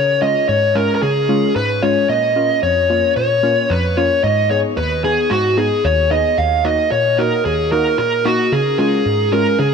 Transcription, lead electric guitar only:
Already playing: C#5
0.22 D#5
0.49 C#5
0.75 A#4
0.95 A#4
1.02 G#4
1.56 B4
1.83 C#5
2.09 D#5
2.63 C#5
3.16 C#5
3.70 B4
3.97 C#5
4.24 D#5
4.50 C#5
4.77 B4
5.04 G#4
5.31 F#4
5.58 G#4
5.85 C#5
6.11 D#5
6.38 F5
6.65 D#5
6.91 C#5
7.18 A#4
7.45 G#4
7.72 A#4
7.99 A#4
8.26 F#4
8.52 G#4
8.79 G#4
9.33 A#4
9.60 G#4

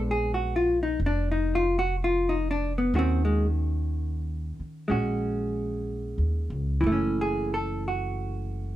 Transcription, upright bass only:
Already playing: A#1
1.00 F1
2.94 D#2
4.59 muted upright bass stroke
4.90 A#1
6.18 D#2
6.50 C#2
6.83 F#1

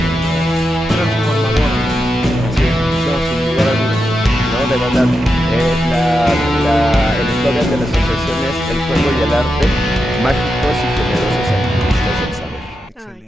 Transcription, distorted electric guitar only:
Already playing: E3
0.90 A3
1.56 B2
2.24 B2
2.57 E3
3.58 A3
4.25 B2
4.93 B2
5.27 E3
6.26 D3
6.94 B2
7.61 B2
7.94 E3
8.95 D3
9.62 B2 F#3 B3
11.89 B2 F#3
11.94 B3

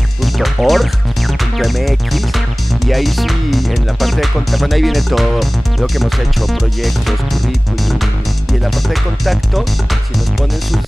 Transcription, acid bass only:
0.22 A#2
0.34 A#2
0.46 C#3
0.58 A#2
0.69 A#3
0.82 A#2
1.05 A#2
1.17 A#2
1.29 C#3
1.40 A#2
1.53 A#3
1.64 A#2
1.87 A#2
2.00 A#2
2.11 C#3
2.23 A#2
2.35 A#3
2.47 A#2
2.71 A#2
2.82 A#2
2.94 C#3
3.06 A#2
3.18 A#3
3.29 A#2
3.53 A#2
3.65 A#2
3.76 C#3
3.89 A#2
4.00 A#3
4.12 A#2
4.36 A#2
4.47 A#2
4.60 C#3
4.71 A#2
4.83 A#3
4.95 A#2
5.18 A#2
5.30 A#2
5.42 C#3
5.54 A#2
5.65 A#3
5.78 A#2
6.01 A#2
6.13 A#2
6.25 C#3
6.36 A#2
6.49 A#3
6.60 A#2
6.84 A#2
6.96 A#2
7.07 A#3
7.19 C#3
7.31 C#3
7.43 A#2
7.67 G#2
7.78 G#2
7.90 B2
8.02 G#2
8.14 G#1
8.25 G#2
8.49 G#2
8.61 G#2
8.73 B2
8.85 G#2
8.96 G#1
9.08 G#2
9.32 G#2
9.43 G#2
9.56 B2
9.67 G#2
9.79 G#1
9.91 G#2
10.14 G#2
10.27 G#2
10.38 B2
10.50 G#2
10.61 G#1
10.74 G#2

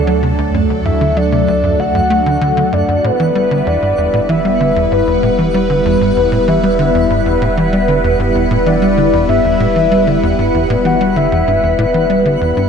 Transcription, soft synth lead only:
Already playing: D5
0.86 E5
1.17 D5
1.80 F#5
2.73 D5
3.05 B4
3.67 D5
4.30 E5
4.93 B4
5.55 B4
6.49 E5
8.67 D5
9.29 E5
10.86 F#5
11.17 E5
11.79 B4

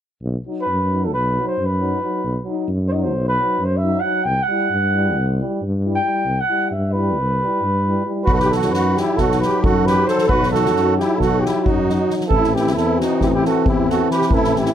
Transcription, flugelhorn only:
0.61 B4
1.04 A4
1.13 B4
1.47 C5
1.66 B4
2.88 C5 D#5
3.02 C5
3.28 B4
3.65 C5
3.77 E5
4.00 F#5
4.24 G5
4.43 F#5
5.95 G5
6.40 F#5
6.71 E5
6.92 B4
8.24 B4
8.32 A4 B4
8.49 A4
8.70 B4
8.95 G4
9.16 A4
9.40 B4
9.63 A4
9.86 B4
10.07 C5
10.28 B4
10.51 A4
10.97 G4
11.18 A4
11.40 G4
11.63 F#4
12.29 A4
12.54 G4
12.75 A4
12.99 F#4
13.21 F#4 G4
13.34 G4
13.46 A4
13.68 G4
13.90 A4
14.11 B4
14.34 A4
14.58 G4

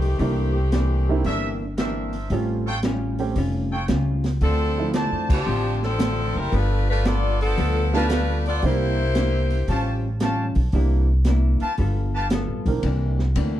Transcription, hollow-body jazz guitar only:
0.19 C3 E3 A#3 D4
0.73 C3 E3 A#3 D4
1.26 C3 E3 A#3 D4
1.78 C3 E3 A#3 D4
2.31 A2 G3 C#4 F4
2.84 A2 G3 C#4 F4
3.36 A2 G3 C#4 F4
3.88 A2 G3 C#4 F4
4.42 D3 A3 C4 F4
4.94 D3 A3 C4 F4
5.46 D3 A3 C4 F4
5.98 D3 A3 C4 F4
6.52 G3 B3 F4 A4
7.05 G3 B3 F4 A4
7.58 G3 B3 F4 A4
8.11 G3 B3 F4 A4
8.64 C3 A#3 D4 E4
9.17 C3 A#3 D4 E4
9.69 A2 G3 C#4 F4
10.20 A2 G3 C#4 F4
10.73 C3 A#3 D4 E4
11.27 C3 A#3 D4 E4
11.79 G3 B3 F4 A4
12.31 G3 B3 F4 A4
12.84 C3 E3 A#3 D4
13.36 C3 E3 A#3 D4

